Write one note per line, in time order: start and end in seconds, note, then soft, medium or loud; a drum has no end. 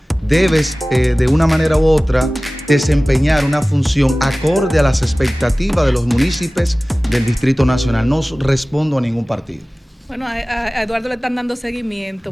0.10 0.82 A1 medium
0.10 kick loud
0.10 closed hi-hat medium
0.34 0.45 C4 medium
0.34 0.45 E4 medium
0.34 0.45 G4 medium
0.34 0.45 B4 medium
0.34 open hi-hat loud
0.48 snare medium
0.48 closed hi-hat medium
0.57 clap loud
0.72 closed hi-hat medium
0.80 0.93 D1 medium
0.80 0.97 F4 medium
0.80 0.97 A4 medium
0.80 0.97 C5 medium
0.80 0.97 G5 medium
0.80 open hi-hat loud
0.95 kick loud
0.95 closed hi-hat medium
1.04 closed hi-hat medium
1.18 1.26 A1 loud
1.18 closed hi-hat soft
1.27 1.72 D2 medium
1.27 kick medium
1.27 snare medium
1.27 open hi-hat loud
1.42 closed hi-hat soft
1.51 clap loud
1.65 snare soft
1.65 closed hi-hat medium
1.74 2.70 F1 medium
1.74 open hi-hat loud
1.98 kick loud
1.98 closed hi-hat medium
2.21 2.32 G#3 loud
2.21 2.32 C4 medium
2.21 2.32 D#4 medium
2.21 2.32 G4 loud
2.21 open hi-hat loud
2.36 snare medium
2.36 closed hi-hat medium
2.44 clap loud
2.59 closed hi-hat medium
2.68 2.81 G1 medium
2.68 3.84 A#3 medium
2.68 3.84 D4 medium
2.68 3.84 F4 medium
2.68 3.84 A4 loud
2.68 open hi-hat loud
2.82 kick loud
2.82 closed hi-hat medium
2.91 3.04 G1 medium
2.91 closed hi-hat medium
3.06 3.14 G1 medium
3.06 closed hi-hat soft
3.15 kick loud
3.15 open hi-hat loud
3.29 3.37 F1 medium
3.29 snare medium
3.29 closed hi-hat soft
3.38 clap loud
3.53 closed hi-hat medium
3.62 3.83 G2 medium
3.62 open hi-hat loud
3.85 4.57 A1 medium
3.85 kick loud
3.85 closed hi-hat medium
4.09 4.20 C4 medium
4.09 4.20 E4 medium
4.09 4.20 G4 medium
4.09 4.20 B4 medium
4.09 open hi-hat loud
4.23 snare medium
4.23 closed hi-hat medium
4.32 clap loud
4.47 closed hi-hat medium
4.56 4.68 D1 medium
4.56 4.72 F4 medium
4.56 4.72 A4 medium
4.56 4.72 C5 medium
4.56 4.72 G5 medium
4.56 open hi-hat loud
4.70 kick loud
4.70 closed hi-hat medium
4.79 closed hi-hat medium
4.93 5.01 A1 medium
4.93 closed hi-hat soft
5.03 5.47 D2 medium
5.03 kick medium
5.03 snare medium
5.03 open hi-hat loud
5.17 closed hi-hat soft
5.26 clap loud
5.41 snare soft
5.41 closed hi-hat soft
5.49 5.70 D1 medium
5.49 open hi-hat loud
5.73 kick loud
5.73 closed hi-hat medium
5.96 open hi-hat loud
6.11 kick medium
6.11 snare medium
6.11 closed hi-hat medium
6.20 clap loud
6.34 closed hi-hat medium
6.43 open hi-hat loud
6.57 kick loud
6.57 closed hi-hat medium
6.67 closed hi-hat medium
6.81 closed hi-hat soft
6.90 kick loud
6.90 open hi-hat loud
7.04 snare medium
7.04 closed hi-hat soft
7.13 clap loud
7.28 closed hi-hat medium
7.37 open hi-hat loud
7.60 8.97 A1 loud
7.60 10.99 C4 medium
7.60 10.99 E4 medium
7.60 10.99 G4 medium
7.60 10.99 B4 loud
7.60 kick loud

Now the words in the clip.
debes eh, de una manera u otra desempeñar una función acorde a las expectativas de los municipios del Distrito Nacional. No respondo a ningún partido. Bueno, a, Eduardo le están dando seguimiento.